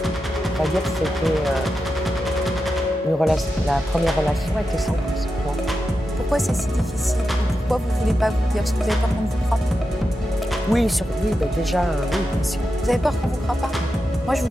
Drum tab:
CC |--------------------------------|--------------------------------|x-------------------------------|--------------------------------|
HH |x---x---x---xxxxx---x---x---xxxx|x---x---x---xxxxx---x-----------|x---x---x---xxxxx---x---x---xxxx|x---x---x---xxxxx---x---x---xxxx|
CP |x-x-x-x-x-x-x-x-x-x-x-x-x-x-x-x-|x-x-x-x-x-x-x-x-x-x-x-x---------|----------------x---------------|----------------x---------------|
SD |--------------------------------|--------------------------------|--r-----------r-----------------|--r-----------r-----------------|
BD |o-------o-------o-------o-------|o-------o-------o---------------|o-----o-------------o---o-------|o-------------------o-----------|

CC |--------------------------------|--------------------------------|--------------------------------|--------------------------------|
HH |x---x---x---xxxxx---x---x---xxxx|x---x---x---xxxxx---x---x---xxxx|x---x---x---xxxxx---x---x---xxxx|x---x---x---xxxxx---x---x---xxxx|
CP |----------------x---------------|----------------x---------------|----------------x---------------|----------------x---------------|
SD |--r-----------r-----------------|--r-----------r-----------------|--r-----------r-----------------|--r-----------r-----------------|
BD |o-----o-------------o---o-------|o-------------------o-----------|o-----o-------------o---o-------|o-------------------o-----------|

CC |--------------------------------|
HH |x---x---x---xxxxx---x---x---xxx-|
CP |----------------x---------------|
SD |--r-----------r-----------------|
BD |o-----o-------------o---o-------|